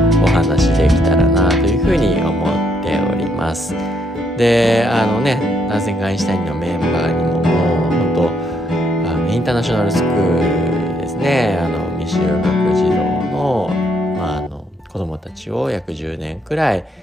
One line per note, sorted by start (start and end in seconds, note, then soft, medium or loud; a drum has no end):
0.00 0.34 A1 medium
0.00 0.11 A2 medium
0.00 0.11 E3 medium
0.00 0.12 B3 medium
0.00 0.11 C#4 medium
0.11 0.57 B3 soft
0.11 0.58 C#4 medium
0.11 0.58 E4 medium
0.11 shaker medium
0.27 finger snap medium
0.27 shaker medium
0.43 shaker soft
0.57 0.90 A1 medium
0.57 0.87 E3 medium
0.57 0.88 B3 medium
0.57 0.89 C#4 medium
0.57 0.91 E4 medium
0.57 kick medium
0.74 shaker soft
0.88 1.20 E2 medium
0.88 1.36 E3 medium
0.88 1.36 B3 medium
0.88 1.36 C#4 medium
0.88 1.34 E4 medium
0.88 kick medium
0.88 shaker medium
1.05 shaker soft
1.20 1.72 C#2 medium
1.20 kick medium
1.36 1.83 B3 soft
1.36 1.83 C#4 soft
1.36 1.83 E4 soft
1.36 shaker soft
1.50 finger snap medium
1.50 shaker medium
1.67 shaker soft
1.82 2.09 E1 medium
1.82 2.13 E3 medium
1.82 2.13 B3 soft
1.82 2.15 C#4 medium
1.82 2.15 E4 medium
1.98 shaker soft
2.13 2.44 G3 soft
2.13 2.44 B3 medium
2.13 2.45 D4 medium
2.13 2.46 A4 medium
2.45 2.92 G3 medium
2.45 2.91 B3 medium
2.45 2.91 D4 medium
2.45 2.89 A4 medium
2.90 3.24 G3 medium
2.90 3.23 B3 medium
2.90 3.22 D4 medium
2.90 3.21 A4 medium
3.22 3.68 B3 soft
3.22 3.69 D4 soft
3.22 3.69 A4 soft
3.69 4.16 G3 soft
3.69 4.17 B3 soft
3.69 4.16 D4 soft
3.69 4.14 A4 medium
4.15 4.63 B3 soft
4.15 4.64 D4 soft
4.15 4.63 A4 soft
4.62 4.92 G3 soft
4.62 4.93 B3 soft
4.62 4.94 D4 medium
4.62 4.95 A4 medium
4.93 5.41 G3 medium
4.93 5.41 B3 medium
4.93 5.40 D4 medium
4.93 5.40 A4 medium
5.41 5.74 G3 soft
5.41 5.73 B3 medium
5.41 5.72 D4 medium
5.41 5.71 A4 medium
5.72 6.19 B3 soft
5.72 6.20 D4 soft
5.72 6.19 A4 soft
6.19 6.66 G3 soft
6.19 6.67 B3 medium
6.19 6.66 D4 medium
6.19 6.64 A4 medium
6.66 6.81 B3 soft
6.66 6.82 D4 soft
6.66 6.82 A4 soft
6.81 7.42 E2 medium
6.81 7.43 B2 medium
6.81 7.43 E3 medium
6.81 7.45 B3 medium
6.81 7.44 D4 medium
6.81 7.45 G#4 medium
7.44 7.91 E2 medium
7.44 7.91 B2 medium
7.44 7.91 E3 medium
7.44 7.90 B3 medium
7.44 7.90 D4 medium
7.44 7.89 G#4 medium
7.90 8.23 E2 soft
7.90 8.23 B2 medium
7.90 8.23 E3 soft
7.90 8.22 B3 medium
7.90 8.22 D4 medium
7.90 8.20 G#4 medium
8.21 8.67 E3 soft
8.21 8.68 B3 soft
8.21 8.69 D4 soft
8.21 8.69 G#4 soft
8.68 9.16 E3 soft
8.68 9.16 B3 soft
8.68 9.15 D4 medium
8.68 9.13 G#4 medium
9.14 9.60 E3 soft
9.14 9.61 B3 soft
9.14 9.62 D4 soft
9.14 9.62 G#4 soft
9.61 9.94 E3 soft
9.61 9.94 B3 medium
9.61 9.94 D4 medium
9.61 9.95 G#4 medium
9.94 10.41 E2 medium
9.94 10.41 B2 medium
9.94 10.41 E3 medium
9.94 10.41 B3 medium
9.94 10.40 D4 medium
9.94 10.40 G#4 medium
10.41 10.74 E2 soft
10.41 10.73 B2 medium
10.41 10.73 E3 medium
10.41 10.73 B3 medium
10.41 10.72 D4 medium
10.41 10.70 G#4 medium
10.71 11.17 E3 soft
10.71 11.18 B3 soft
10.71 11.20 D4 soft
10.71 11.19 G#4 soft
11.18 11.66 E3 soft
11.18 11.66 B3 soft
11.18 11.65 D4 medium
11.18 11.63 G#4 medium
11.64 12.11 E3 soft
11.64 12.12 B3 soft
11.64 12.13 D4 soft
11.64 12.12 G#4 soft
12.12 12.42 F#3 medium
12.12 12.43 A3 medium
12.12 12.44 D4 medium
12.12 12.44 F#4 medium
12.43 12.91 B2 medium
12.43 12.91 F#3 medium
12.43 12.90 A3 medium
12.43 12.89 D4 medium
12.43 12.89 F#4 medium
12.90 13.23 B2 medium
12.90 13.23 F#3 medium
12.90 13.22 A3 medium
12.90 13.21 D4 medium
12.90 13.19 F#4 medium
13.21 13.68 A3 soft
13.21 13.69 D4 soft
13.21 13.68 F#4 soft
13.68 14.15 F#3 medium
13.68 14.16 A3 soft
13.68 14.15 D4 medium
13.68 14.14 F#4 medium
14.15 14.47 A3 soft
14.15 14.47 D4 soft
14.15 14.47 F#4 soft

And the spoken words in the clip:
お話できたらなというふうに思っております。で、あのね、ダンシングアインシュタインのメンバーにももう、本当あの、インターナショナルスクールですね。あの、未就学児童の、まあ、あの、子供たちを約10年くらい